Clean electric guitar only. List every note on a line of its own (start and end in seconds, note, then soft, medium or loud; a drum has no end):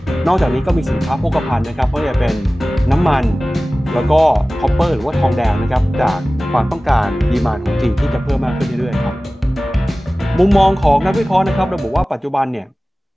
0.07 0.22 D#4 medium
0.07 0.22 G4 medium
0.07 0.22 C5 loud
0.24 muted clean electric guitar stroke medium
0.38 0.53 D#4 medium
0.38 0.53 G4 loud
0.38 0.54 A4 medium
0.69 muted clean electric guitar stroke soft
0.86 0.97 D#4 medium
0.86 0.97 G4 medium
0.86 0.96 C5 medium
1.18 muted clean electric guitar stroke soft
1.32 1.48 D#4 medium
1.32 1.48 G4 medium
1.32 1.48 A4 loud
1.50 muted clean electric guitar stroke soft
1.64 muted clean electric guitar stroke soft
1.81 muted clean electric guitar stroke medium
1.96 2.08 D#4 medium
1.96 2.08 G4 medium
1.96 2.09 A4 medium
2.14 2.24 D#4 medium
2.14 2.23 G4 medium
2.14 2.23 C5 medium
2.46 muted clean electric guitar stroke medium
2.60 2.75 D#4 medium
2.60 2.75 G4 loud
2.60 2.75 C5 loud
2.77 muted clean electric guitar stroke soft
2.91 3.12 C4 medium
2.91 3.13 F4 medium
2.91 3.13 A4 medium
3.23 muted clean electric guitar stroke soft
3.40 3.50 C4 medium
3.40 3.50 F4 medium
3.40 3.50 C5 medium
3.72 muted clean electric guitar stroke soft
3.86 4.01 C4 medium
3.86 4.02 F4 medium
3.86 4.02 A4 medium
4.04 muted clean electric guitar stroke soft
4.19 muted clean electric guitar stroke soft
4.36 muted clean electric guitar stroke soft
4.50 4.62 C4 medium
4.50 4.62 F4 medium
4.50 4.62 A4 medium
4.67 4.77 C4 medium
4.67 4.77 F4 medium
4.67 4.77 C5 medium
4.99 muted clean electric guitar stroke medium
5.12 5.28 C4 loud
5.12 5.28 F4 medium
5.12 5.28 C5 loud
5.30 muted clean electric guitar stroke medium
5.44 5.59 C4 medium
5.44 5.60 F4 medium
5.44 5.60 A4 medium
5.76 muted clean electric guitar stroke soft
5.94 6.04 C4 medium
5.94 6.03 F4 medium
5.94 6.03 C5 medium
6.26 muted clean electric guitar stroke soft
6.40 6.55 C4 medium
6.40 6.55 F4 medium
6.40 6.55 A4 medium
6.58 muted clean electric guitar stroke soft
6.72 muted clean electric guitar stroke soft
6.90 muted clean electric guitar stroke soft
7.04 7.15 C4 medium
7.04 7.15 F4 medium
7.04 7.16 A4 medium
7.21 7.31 C4 medium
7.21 7.31 F4 medium
7.21 7.30 C5 medium
7.53 muted clean electric guitar stroke soft
7.67 7.81 C4 medium
7.67 7.82 F4 medium
7.67 7.82 C5 medium
7.84 muted clean electric guitar stroke soft
7.98 8.13 E4 medium
7.98 8.13 A#4 medium
7.98 8.13 D5 medium
8.30 muted clean electric guitar stroke soft
8.47 8.57 E4 soft
8.47 8.57 A#4 medium
8.47 8.57 E5 medium
8.80 muted clean electric guitar stroke soft
8.93 9.08 E4 medium
8.93 9.08 A#4 medium
8.93 9.09 D5 medium
9.11 muted clean electric guitar stroke soft
9.25 muted clean electric guitar stroke soft
9.43 muted clean electric guitar stroke soft
9.56 9.68 E4 soft
9.56 9.68 A#4 medium
9.56 9.69 D5 medium
9.74 9.84 E4 medium
9.74 9.84 A#4 medium
9.74 9.83 E5 medium
10.06 muted clean electric guitar stroke soft
10.19 10.35 E4 medium
10.19 10.35 A#4 medium
10.19 10.35 E5 loud
10.37 muted clean electric guitar stroke soft
10.51 10.66 E4 medium
10.51 10.67 A#4 medium
10.51 10.67 D5 medium
10.84 muted clean electric guitar stroke soft
11.01 11.11 E4 medium
11.01 11.10 A#4 medium
11.01 11.10 E5 medium
11.33 muted clean electric guitar stroke medium
11.46 11.62 E4 medium
11.46 11.62 A#4 medium
11.46 11.62 D5 medium
11.64 muted clean electric guitar stroke soft
11.78 muted clean electric guitar stroke soft
11.96 muted clean electric guitar stroke medium